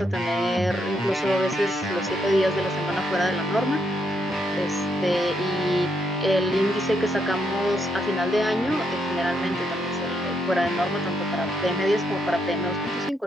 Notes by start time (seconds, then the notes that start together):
0.00 G2
0.13 A#2
0.57 G2
0.70 G2
0.98 A#2
1.10 D3
1.25 C3
1.52 D3
1.82 G2
2.08 G2 D3 G3
2.91 G2 D3 G3
4.30 G2 D3 G3
5.12 G2 D3 G3
6.51 F2 C3 F3
7.32 F2 C3 F3
8.70 F2 C3 F3
9.54 F2 C3 F3
10.65 G2 D3 G3
11.46 G2 D3 G3
12.85 G2 D3 G3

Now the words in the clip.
a tener incluso a veces los siete días de la semana fuera de la norma. Este, y el índice que sacamos a final de año eh, generalmente también es el, eh, fuera de norma tanto para PM10 como para PM2.5.